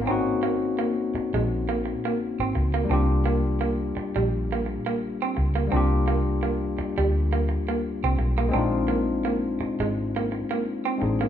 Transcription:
X:1
M:4/4
L:1/16
Q:"Swing 16ths" 1/4=85
K:Cm
V:1 name="Tine electric piano"
[B,C_DE_G]16 | [G,B,DFG]16 | [G,B,DFG]16 | [A,CDEF]12- [A,CDEF]2 [A,CDEA]2 |]
V:2 name="Clean electric guitar"
C z B, z B, z2 A, z B, z B, z C z B, | C z B, z B, z2 G, z B, z B, z C z B, | C z B, z B, z2 G, z B, z B, z C z B, | C z B, z B, z2 A, z B, z B, z C z B, |]
V:3 name="Fingered electric bass" clef=bass
A,,,6 z B,,,4 z2 A,,, _D,,2 | C,,6 z B,,,4 z3 _D,,2 | C,,6 z D,,4 z2 C,, =B,,,2 | B,,,6 z A,,,4 z3 =A,,,2 |]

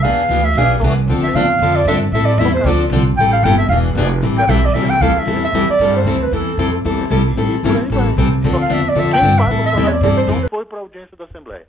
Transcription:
X:1
M:4/4
L:1/16
Q:"Swing" 1/4=228
K:Am
V:1 name="Clarinet"
f6 e2 f2 z6 | z2 e2 f6 d2 e2 z2 | e2 d2 e2 c2 d2 z6 | g2 f2 g2 e2 f2 z6 |
z2 g2 e2 d2 e2 g2 f2 e2- | e2 e4 d4 c4 B2 | A8 z8 | z16 |
z2 f2 e2 d2 e2 g4 e2- | e2 e3- e/2 ^c/2 d2 d2 =c4 B2 |]
V:2 name="Steel-string acoustic guitar"
[E,B,D^G]2 z2 [E,B,DG]2 z2 [E,B,DG]2 z2 [E,B,DG]2 z2 | [D,F,CDA]2 z2 [D,F,CDA]2 z2 [D,F,CDA]2 z2 [D,F,CDA]2 z2 | [E,G,CEA]2 z2 [E,G,CEA]2 z2 [D,F,CDA]2 z2 [D,F,CDA]2 z2 | [E,G,CEA]2 z2 [E,G,CEA]2 z2 [E,B,D^G]2 z2 [E,B,DG]2 z2 |
[E,G,CEA]2 z2 [E,G,CEA]2 z2 [E,G,CEA]2 z2 [E,G,CEA]2 z2 | [E,G,CEA]2 z2 [E,G,CEA]2 z2 [E,G,CEA]2 z2 [E,G,CEA]2 z2 | [E,G,CEA]2 z2 [E,G,CEA]2 z2 [E,G,CEA]2 z2 [E,G,CEA]2 z2 | [E,G,CEA]2 z2 [E,G,CEA]2 z2 [E,G,CEA]2 z2 [E,G,CEA]2 z2 |
[D,F,CDA]2 z2 [D,F,CDA]2 z2 [D,F,CDA]2 z2 [D,F,CDA]2 z2 | [E,G,CEA]2 z2 [E,G,CEA]2 z2 [E,G,CEA]2 z2 [E,G,CEA]2 z2 |]
V:3 name="Upright bass" clef=bass
E,,4 D,,4 B,,,4 C,,4 | D,,2 z2 E,,4 F,,4 G,,4 | A,,4 E,,4 D,,4 C,,4 | A,,,4 G,,,4 E,,,4 F,,,4 |
A,,,4 B,,,4 C,,4 D,,2 z2 | E,,4 F,,2 z2 G,,4 D,,4 | E,,4 F,,4 E,,2 z2 C,,4 | A,,,2 z2 G,,,2 z2 A,,,4 C,,4 |
D,,4 E,,4 F,,4 G,,4 | A,,4 E,,4 G,,4 F,,4 |]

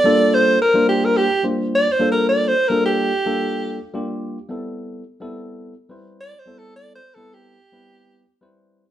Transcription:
X:1
M:4/4
L:1/16
Q:"Swing 16ths" 1/4=108
K:Aphr
V:1 name="Alto saxophone"
d2 c2 B2 G B G2 z2 (3d2 c2 B2 | (3d2 c2 B2 G8 z4 | z12 (3d2 c2 A2 | (3d2 c2 A2 G8 z4 |]
V:2 name="Tine electric piano"
[G,B,DFA]4 z [G,B,DFc]4 z [G,B,DFc]3 z [G,B,DFA]2- | [G,B,DFA]2 z [G,B,DFA]3 z [G,B,DFA]4 z [G,B,DFG]3 z | [G,=B,CEA]4 z [G,B,CEA]4 z [G,CE=Bc]3 z [G,B,CEA]2- | [G,=B,CEA]2 z [G,B,CE=B]3 z [G,B,CEB]4 z [G,CEBc]3 z |]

